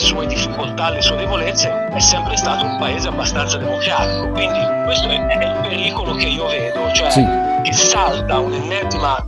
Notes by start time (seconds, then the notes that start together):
Already playing: D3 E3
0.02 G3 B3 D4
0.18 B2
0.34 A2 G3 C4 E4
0.53 A2
0.87 D5
1.04 G3 C4 E4
1.22 A2 E3
1.40 G3 C4 E4
1.56 E5
1.73 A3
1.91 G#2 G3 C4 F4 G#5
2.26 G5
2.42 G3 C4 F4
2.60 G#2 C3
2.78 G3 C4 F4
3.11 F3 B3 D4
3.29 G2
3.63 F3 B3 D4 D5
3.98 G2 D3 F3 B3 D4
4.33 E5
4.48 G3 B3 E4
4.68 C3
5.02 G3 B3 E4 F5
5.18 E5
5.36 G2 G3
5.55 G3 B3 E4
5.71 G3 B3 E4
6.06 C3 G3 A3 E4
6.39 G3 A3 E4 D5
6.75 C3 G3 A3 E4 E5
7.10 F#5
7.25 C3 A3 C4 F#4
7.43 D3
7.77 A3 C4 F#4 D5
8.13 G#2
8.30 A3 C4 F#4
8.46 A3 C4 F#4
8.81 G2 G3 D4 F4 B4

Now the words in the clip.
sue difficoltà, le sue debolezze, è sempre stato un paese abbastanza democratico. Quindi questo è, è il pericolo che io vedo, cioè sì che salta un'ennesima